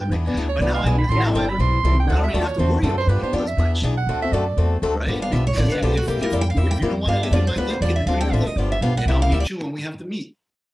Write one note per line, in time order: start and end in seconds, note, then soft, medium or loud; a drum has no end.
0.00 0.11 G5 medium
0.09 0.33 E2 medium
0.09 0.24 E3 medium
0.09 0.25 B3 medium
0.09 0.25 D4 medium
0.09 0.25 G#4 medium
0.26 0.36 B3 medium
0.26 0.36 D4 medium
0.26 0.35 G#4 medium
0.34 0.59 D2 medium
0.34 0.46 E3 medium
0.34 0.47 B3 medium
0.34 0.47 D4 medium
0.38 0.47 G#4 medium
0.49 0.62 C#5 medium
0.59 0.83 C2 medium
0.59 0.79 E3 medium
0.59 0.79 B3 medium
0.59 0.79 D4 medium
0.59 0.79 G#4 medium
0.59 0.74 D5 medium
0.74 0.87 F5 loud
0.83 1.08 B1 medium
0.83 0.96 E3 medium
0.83 0.96 B3 medium
0.83 0.96 D4 medium
0.83 0.96 G#4 medium
0.83 0.98 G#5 medium
0.98 1.10 B5 medium
1.09 1.33 A1 medium
1.09 1.24 E3 medium
1.09 1.24 G3 medium
1.09 1.24 C4 medium
1.09 1.24 E4 medium
1.09 1.24 A4 medium
1.09 1.23 C6 loud
1.25 1.34 C4 soft
1.25 1.34 E4 soft
1.25 1.34 A4 medium
1.25 1.37 E5 medium
1.34 1.58 G1 medium
1.34 1.45 E3 medium
1.34 1.45 G3 medium
1.34 1.45 C4 medium
1.34 1.45 E4 loud
1.34 1.45 A4 medium
1.34 1.51 G5 medium
1.49 1.61 B5 loud
1.58 1.83 B1 medium
1.58 1.77 E3 medium
1.58 1.78 G3 medium
1.58 1.78 C4 medium
1.58 1.78 E4 medium
1.58 1.78 A4 medium
1.58 1.99 C6 loud
1.83 2.08 C2 medium
1.83 1.95 E3 medium
1.83 1.95 G3 medium
1.83 1.95 C4 medium
1.83 1.95 E4 loud
1.83 1.95 A4 loud
2.00 2.10 G5 medium
2.09 2.33 D2 medium
2.09 2.23 D3 medium
2.09 2.23 A3 medium
2.09 2.23 C4 medium
2.09 2.23 F#4 medium
2.09 2.22 A4 medium
2.09 2.23 F#5 loud
2.23 2.33 C4 soft
2.23 2.34 F#4 soft
2.23 2.33 A4 medium
2.23 2.35 E5 medium
2.34 2.58 D#2 medium
2.34 2.44 D3 medium
2.34 2.44 A3 medium
2.34 2.45 C4 loud
2.34 2.45 F#4 medium
2.34 2.45 A4 medium
2.34 2.47 D5 medium
2.47 2.60 C#5 medium
2.58 2.82 E2 medium
2.58 2.77 D3 medium
2.58 2.77 A3 medium
2.58 2.77 C4 medium
2.58 2.77 F#4 medium
2.58 2.77 A4 medium
2.58 2.72 C5 medium
2.73 2.85 E4 soft
2.82 3.06 F#2 loud
2.82 2.94 D3 medium
2.82 2.94 A3 loud
2.82 2.94 C4 medium
2.82 2.94 F#4 loud
2.82 2.97 A4 medium
2.82 2.94 A4 loud
2.98 3.10 C5 loud
3.07 3.21 G2 medium
3.07 3.22 D3 medium
3.07 3.22 F3 medium
3.07 3.23 B3 medium
3.07 3.22 D4 medium
3.07 3.22 G4 medium
3.07 3.22 B4 medium
3.22 3.32 B3 soft
3.22 3.32 D4 medium
3.22 3.32 G4 medium
3.22 3.35 C5 loud
3.22 muted upright bass stroke soft
3.33 3.56 F2 medium
3.33 3.44 D3 medium
3.33 3.44 F3 medium
3.33 3.44 B3 loud
3.33 3.44 D4 medium
3.33 3.44 G4 loud
3.33 3.49 D5 medium
3.48 3.73 E5 loud
3.57 3.81 E2 medium
3.57 3.77 E3 medium
3.57 3.77 B3 medium
3.57 3.77 D4 medium
3.57 3.77 G#4 medium
3.82 4.06 B1 medium
3.82 3.94 E3 medium
3.82 3.94 B3 medium
3.82 3.94 D4 loud
3.82 3.94 G#4 loud
3.97 4.21 F#5 medium
4.07 4.31 D2 medium
4.07 4.22 D3 medium
4.07 4.22 A3 medium
4.07 4.22 C4 medium
4.07 4.22 F#4 medium
4.07 4.21 A4 medium
4.22 4.33 C4 soft
4.22 4.33 F#4 medium
4.22 4.33 A4 medium
4.22 4.34 E5 loud
4.32 4.56 F#2 medium
4.32 4.43 D3 loud
4.32 4.43 A3 medium
4.32 4.44 C4 loud
4.32 4.44 F#4 loud
4.32 4.44 A4 loud
4.32 4.72 D5 medium
4.57 4.82 E2 medium
4.57 4.76 D3 medium
4.57 4.76 A3 medium
4.57 4.76 C4 medium
4.57 4.76 F#4 medium
4.57 4.76 A4 medium
4.82 5.06 D2 loud
4.82 4.93 D3 medium
4.82 4.93 A3 loud
4.82 4.93 C4 loud
4.82 4.93 F#4 medium
4.82 4.93 A4 loud
5.07 5.31 G1 medium
5.07 5.22 D3 medium
5.07 5.22 F3 medium
5.07 5.21 B3 medium
5.07 5.21 D4 medium
5.07 5.20 G4 medium
5.21 5.31 B3 soft
5.21 5.32 D4 soft
5.21 5.32 G4 medium
5.21 5.33 F5 medium
5.32 5.56 B1 medium
5.32 5.43 D3 medium
5.32 5.43 F3 medium
5.32 5.43 B3 medium
5.32 5.43 D4 medium
5.32 5.43 G4 medium
5.32 5.46 E5 medium
5.47 5.58 C#5 medium
5.57 5.70 A1 medium
5.57 5.76 D3 medium
5.57 5.76 F3 medium
5.57 5.76 B3 medium
5.57 5.76 D4 medium
5.57 5.76 G4 medium
5.57 5.71 D5 medium
5.71 5.82 B4 medium
5.71 muted upright bass stroke soft
5.82 6.06 B1 medium
5.82 5.93 D3 medium
5.82 5.93 F3 medium
5.82 5.93 B3 medium
5.82 5.93 D4 medium
5.82 5.93 G4 loud
5.82 5.96 A4 medium
5.97 6.07 F#4 medium
6.07 6.20 C2 medium
6.07 6.21 C3 medium
6.07 6.21 G3 medium
6.07 6.21 A#3 medium
6.07 6.20 E4 medium
6.07 6.21 G4 medium
6.07 6.20 G4 medium
6.21 6.31 A#3 soft
6.21 6.32 E4 soft
6.21 6.32 G4 medium
6.21 6.33 A#4 medium
6.21 muted upright bass stroke soft
6.31 6.55 F2 medium
6.31 6.43 C3 medium
6.31 6.43 G3 medium
6.31 6.43 A#3 medium
6.31 6.43 E4 medium
6.31 6.43 G4 loud
6.31 6.41 D5 medium
6.41 6.49 G5 loud
6.50 6.58 F5 medium
6.56 6.81 E2 medium
6.56 6.75 C3 medium
6.56 6.75 G3 medium
6.56 6.75 A#3 medium
6.56 6.75 E4 medium
6.56 6.76 G4 medium
6.56 6.70 E5 medium
6.71 6.77 G5 medium
6.81 7.05 F2 medium
6.81 6.92 C3 medium
6.81 6.93 G3 medium
6.81 6.93 A#3 loud
6.81 6.93 E4 medium
6.81 6.93 G4 medium
7.06 7.31 G2 medium
7.06 7.21 D3 medium
7.06 7.21 F3 medium
7.06 7.21 B3 medium
7.06 7.21 D4 medium
7.06 7.21 G4 medium
7.06 7.22 F5 medium
7.23 7.32 B3 soft
7.23 7.32 D4 medium
7.23 7.32 G4 medium
7.23 7.33 E5 medium
7.31 7.55 F2 medium
7.31 7.42 D3 medium
7.31 7.43 F3 loud
7.31 7.43 B3 loud
7.31 7.43 D4 loud
7.31 7.43 G4 loud
7.31 7.46 D5 medium
7.47 7.57 C5 medium
7.56 7.80 D2 medium
7.56 7.75 D3 medium
7.56 7.75 F3 medium
7.56 7.75 B3 medium
7.56 7.75 D4 medium
7.56 7.75 G4 medium
7.56 7.71 B4 medium
7.71 7.81 C5 medium
7.81 8.05 E2 medium
7.81 7.92 D3 medium
7.81 7.93 F3 medium
7.81 7.92 B3 medium
7.81 7.93 D4 loud
7.81 7.93 G4 loud
7.81 7.96 D5 medium
7.96 8.06 E5 medium
8.06 8.30 D2 medium
8.06 8.21 D3 medium
8.06 8.21 F3 medium
8.06 8.21 C4 medium
8.06 8.21 D4 medium
8.06 8.21 A4 medium
8.06 8.20 F5 medium
8.21 8.32 C4 soft
8.21 8.32 D4 medium
8.21 8.32 A4 medium
8.21 8.32 G5 loud
8.31 8.44 A1 medium
8.31 8.43 D3 medium
8.31 8.43 F3 medium
8.31 8.43 C4 medium
8.31 8.43 D4 medium
8.31 8.43 A4 medium
8.31 8.47 E5 medium
8.46 8.58 D#5 medium
8.46 muted upright bass stroke soft
8.56 8.80 G1 medium
8.56 8.75 D3 medium
8.56 8.75 F3 medium
8.56 8.75 B3 medium
8.56 8.76 D4 medium
8.56 8.76 G4 medium
8.56 8.71 D5 medium
8.72 8.82 E5 medium
8.81 9.05 B1 medium
8.81 8.92 D3 medium
8.81 8.92 F3 medium
8.81 8.92 B3 medium
8.81 8.92 D4 medium
8.81 8.93 G4 medium
8.81 8.96 F5 medium
8.97 9.07 F#5 loud
9.05 9.30 C2 medium
9.05 9.21 C3 medium
9.05 9.21 G3 medium
9.05 9.21 A#3 medium
9.05 9.21 E4 medium
9.05 9.21 G4 medium
9.05 9.21 E5 medium
9.22 9.31 A#3 soft
9.22 9.31 E4 soft
9.22 9.31 G4 medium
9.22 9.33 F5 loud
9.31 9.47 D2 medium
9.31 9.41 C3 medium
9.31 9.42 G3 medium
9.31 9.42 A#3 medium
9.31 9.42 E4 loud
9.31 9.42 G4 loud
9.31 9.40 E5 medium
9.40 9.47 D5 medium